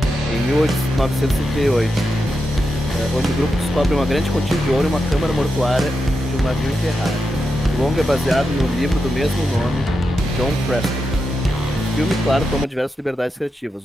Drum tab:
CC |x---------------|----------------|----------------|----------------|
HH |--o-o-o-o-o-o-o-|o-o-o-o-o-o-o-o-|o-o-o-o-o-o-o-o-|o-o-o-o-o-o-----|
SD |----o-------o---|----o-------o---|----o------oo---|----o-----------|
T1 |----------------|----------------|----------------|------------o---|
T2 |----------------|----------------|----------------|--------------o-|
FT |----------------|----------------|----------------|---------------o|
BD |o-----o-o-------|o-----o-o-------|o-----o-o-------|o-----o-o-------|

CC |x---------------|
HH |o-o-o-o-o-o-o-o-|
SD |----o-------o---|
T1 |----------------|
T2 |----------------|
FT |----------------|
BD |o-----o-o-------|